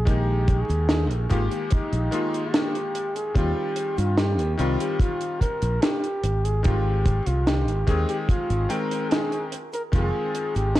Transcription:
Already playing: A#1
0.05 D#3 G#3 A#3 D#4 G4, kick, closed hi-hat, cabasa
0.48 kick, closed hi-hat, cabasa
0.61 G#4
0.69 D#2, closed hi-hat, cabasa
0.89 G#4, snare, closed hi-hat, cabasa
1.11 A#1, closed hi-hat
1.29 G#1 D#3 G#3 A#3 F4 G4, kick, closed hi-hat, cabasa
1.51 closed hi-hat, cabasa
1.70 D#4, kick, closed hi-hat, cabasa
1.93 A#1, closed hi-hat
2.11 D#3 G#3 A#3 F4, closed hi-hat, cabasa
2.33 closed hi-hat, cabasa
2.53 G4, snare, closed hi-hat, cabasa
2.75 closed hi-hat
2.95 closed hi-hat, cabasa
3.16 G#4, closed hi-hat, cabasa
3.34 D#2 D#3 G3 C4 F4 G4, kick, closed hi-hat, cabasa
3.76 closed hi-hat, cabasa
3.97 G2 F4, closed hi-hat, cabasa
4.17 G4, snare, closed hi-hat, cabasa
4.39 D#2, closed hi-hat
4.57 C2 D#3 G3 C4 F4, closed hi-hat, cabasa
4.80 G4, closed hi-hat, cabasa
5.00 F4, kick, closed hi-hat, cabasa
5.21 closed hi-hat
5.40 A#4, kick, closed hi-hat, cabasa
5.62 A#1, closed hi-hat, cabasa
5.82 G4, snare, closed hi-hat, cabasa
6.04 closed hi-hat
6.24 G#1, closed hi-hat, cabasa
6.45 G#4, closed hi-hat, cabasa
6.63 D#3 G#3 C4 F4 G4, kick, closed hi-hat, cabasa
7.06 kick, closed hi-hat, cabasa
7.26 C2 F4, closed hi-hat, cabasa
7.46 G4, snare, closed hi-hat, cabasa
7.68 G#1, closed hi-hat
7.87 D#2 D#3 G#3 C4 G#4, kick, closed hi-hat, cabasa
8.09 G4, closed hi-hat, cabasa
8.29 F4, kick, closed hi-hat, cabasa
8.50 G#1, closed hi-hat
8.69 D#3 G#3 C4 A#4 G5, closed hi-hat, cabasa
8.91 closed hi-hat, cabasa
9.11 G#4, snare, closed hi-hat, cabasa
9.32 closed hi-hat
9.52 closed hi-hat, cabasa
9.72 A#4, closed hi-hat, cabasa
9.92 F1 D#3 G#3 C4 F4 G#4, kick, closed hi-hat, cabasa
10.35 closed hi-hat, cabasa
10.55 G#1 G4, closed hi-hat, cabasa
10.75 G#4, snare, closed hi-hat, cabasa

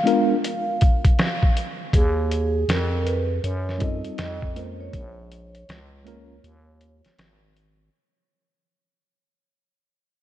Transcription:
Already playing: F5
0.04 G#3 B3 D4 F4 A#4, closed hi-hat
0.44 closed hi-hat
0.81 kick, closed hi-hat
1.05 kick, closed hi-hat
1.19 snare, closed hi-hat
1.43 kick
1.57 closed hi-hat
1.93 D#2 G#4, kick, closed hi-hat
2.31 closed hi-hat
2.69 F2 A#4, snare, closed hi-hat
3.02 A#4 B4
3.07 closed hi-hat
3.44 F#2 C#5, closed hi-hat
3.69 snare
3.78 G3 C4 D#4 F4 A4 D#5, kick, closed hi-hat
4.05 F2, closed hi-hat
4.18 F2 D#5, snare, closed hi-hat
4.42 kick
4.53 G#3 A#3 C#4 F4 A#4 C5, closed hi-hat
4.80 C#5
4.93 A#1, kick, closed hi-hat
5.32 closed hi-hat
5.55 closed hi-hat
5.69 C#2, snare, closed hi-hat
6.04 G#3 A#3 C#4 F4 A#4, closed hi-hat
6.44 D#2, closed hi-hat
6.81 closed hi-hat
7.05 G#1, snare, closed hi-hat
7.19 G#1, snare, closed hi-hat
7.57 closed hi-hat

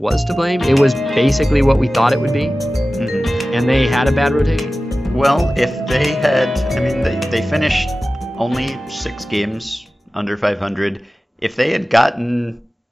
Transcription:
0.10 A#1 C3 G#3 D#4 G#4 F5, kick, cabasa
0.30 G#4, high conga, cabasa
0.43 G#4
0.61 F2 A#3 D#4 G#4 A#4 C5, mid tom, cabasa
0.76 G#4 D#5, finger snap, high conga, cabasa
0.95 G#4, low conga, cabasa
1.06 A#3 D#4 G#4
1.11 G#4 C5
1.28 C5, kick, high conga, low conga, cabasa
1.42 G#1 C5 D#5, cabasa
1.61 G#4, cabasa
1.75 A#2 G#4
1.94 A#4, finger snap, high conga, low conga, cabasa
2.08 G#4 D5, cabasa
2.27 C5, mid tom, cabasa
2.41 G#1 G#4, high conga
2.60 C5, cabasa
2.74 A#1 G#4 C5, kick, cabasa
2.93 G#4, high conga, cabasa
3.07 G#4 A#4
3.24 F2 A#3 D#4 G#4 A#4 C5, mid tom, cabasa
3.40 G#4, finger snap, high conga, cabasa
3.59 G#4, low conga, cabasa
3.70 A#3 D#4 G#4, kick
3.74 G#4 C5
3.92 C5, high conga, low conga, cabasa
4.06 D#2 D#5, cabasa
4.25 G#4, cabasa
4.39 G#1 G#4
4.58 A#4, finger snap, high conga, cabasa
4.72 G#4, cabasa
4.91 A#1 C5, cabasa
5.05 A#1 G#4, high conga
5.24 C5, cabasa
5.38 F#1 B2 E4 G#4 E5, kick, cabasa
5.57 G#4, high conga, cabasa
5.71 G#4
5.88 C#2 G#3 E4 F#4 B4, mid tom, cabasa
6.04 G#4 D#5, finger snap, high conga, cabasa
6.23 G#4, low conga, cabasa
6.34 G#3 E4 G#4
6.38 F#4 B4
6.56 C#5, kick, high conga, low conga, cabasa
6.70 E1 C#5 E5, cabasa
6.89 G#4, cabasa
7.02 F#2 G#4 E5
7.22 B4, finger snap, high conga, low conga, cabasa
7.36 G#4, cabasa
7.55 C#5, mid tom, cabasa
7.69 E1 G#4 F#5, high conga
7.88 C#5, cabasa
8.02 C2 D3 A#3 F4 G4 G5, kick, cabasa
8.21 G4, high conga, cabasa
8.35 G4
8.52 G1 A#3 D4 F4 A#4 C5, mid tom, cabasa
8.68 G4, finger snap, high conga, cabasa
8.87 G4, low conga, cabasa
8.97 A#3 D4 G4, kick
9.02 F4 C5
9.19 C5, high conga, low conga, cabasa
9.34 F2 D5, cabasa
9.53 G4, cabasa
9.67 A#1 G4, kick
9.86 A#4, finger snap, high conga, cabasa
10.00 G4, cabasa
10.19 C2 C5, cabasa
10.33 C2 G4, high conga
10.52 C5, cabasa

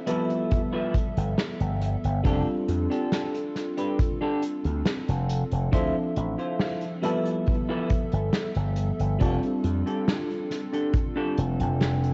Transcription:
0.06 F3 G3 B3 E4 F4 A4 B4 E5, closed hi-hat
0.30 closed hi-hat
0.51 kick, closed hi-hat
0.73 E4 F4 A4 B4
0.94 kick, closed hi-hat
1.16 G1, muted clean electric guitar stroke, closed hi-hat
1.38 muted clean electric guitar stroke, snare, closed hi-hat
1.60 G1, muted clean electric guitar stroke, closed hi-hat
1.81 muted clean electric guitar stroke, closed hi-hat
2.04 G1, closed hi-hat
2.24 F1 G3 C4 D4 F4 G4 A4, kick, closed hi-hat
2.68 F2, muted clean electric guitar stroke, closed hi-hat
2.90 D4 G4 A4, closed hi-hat
3.12 snare, closed hi-hat
3.34 closed hi-hat
3.55 snare, closed hi-hat
3.77 D4 G4 B4, closed hi-hat
3.99 kick, closed hi-hat
4.21 D4 G4 A4
4.42 closed hi-hat
4.64 D2, muted clean electric guitar stroke, closed hi-hat
4.85 muted clean electric guitar stroke, snare, closed hi-hat
5.08 F1, muted clean electric guitar stroke, closed hi-hat
5.29 muted clean electric guitar stroke, closed hi-hat
5.51 F1, closed hi-hat
5.72 D2 F3 C4 D4 E4 F4 A4 C5 E5, kick, closed hi-hat
6.16 A1, muted clean electric guitar stroke, closed hi-hat
6.38 E4 F4 C5, closed hi-hat
6.59 snare, closed hi-hat
6.81 closed hi-hat
7.02 F3 G3 B3 E4 F4 A4 B4 E5, closed hi-hat
7.25 closed hi-hat
7.46 kick, closed hi-hat
7.69 E4 F4 A4 B4
7.90 kick, closed hi-hat
8.12 G1, muted clean electric guitar stroke, closed hi-hat
8.33 muted clean electric guitar stroke, snare, closed hi-hat
8.55 G1, muted clean electric guitar stroke, closed hi-hat
8.76 muted clean electric guitar stroke, closed hi-hat
9.00 G1, closed hi-hat
9.19 F1 G3 C4 D4 F4 G4 A4, kick, closed hi-hat
9.43 closed hi-hat
9.64 F2, muted clean electric guitar stroke, closed hi-hat
9.86 D4 G4 A4, closed hi-hat
10.08 snare, closed hi-hat
10.30 closed hi-hat
10.51 snare, closed hi-hat
10.73 D4 G4 A4, closed hi-hat
10.94 kick, closed hi-hat
11.16 D4 G4 A4
11.38 F1, closed hi-hat
11.60 F1, muted clean electric guitar stroke, closed hi-hat
11.81 muted clean electric guitar stroke, snare, closed hi-hat
12.03 muted clean electric guitar stroke, closed hi-hat

